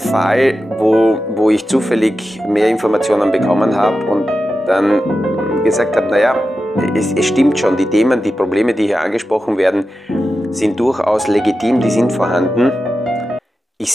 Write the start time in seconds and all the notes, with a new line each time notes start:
0.04 A2 F#3 B3 C#4 E5
0.71 C#5
0.92 B4
1.70 F#3 A3 B3
2.39 F5
2.61 F#5
2.83 A4
3.00 C#5
3.24 E5
3.39 C3 G3 A#3 D#4
3.44 D#5
3.65 G4
3.83 A#4
4.07 D5
4.28 D#5
4.49 D5
4.67 A#4
4.90 C5
5.05 F2 D#3 G3
5.10 A3 B4
5.24 C5
5.38 B4
5.51 A4
5.73 D5
5.93 D#5
6.15 D5
6.34 C5
6.57 A4
6.75 G2 D3 F#3 B3 B4
6.99 D4
7.18 F#4
7.41 A4
7.63 B4
10.09 F#2 E3 A3
10.14 C4
11.19 G#5
11.38 F#5
11.61 F5
11.76 B2 G3 A3 D4
11.81 D#4 D#5
12.03 G4
12.22 B4
12.45 D5
12.65 D#5
12.85 D5
13.06 F5
13.30 D#5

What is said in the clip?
Fall, wo, wo ich zufällig mehr Informationen bekommen habe und dann gesagt habe, naja, es, es stimmt schon, die Themen, die Probleme, die hier angesprochen werden, sind durchaus legitim, die sind vorhanden. Ich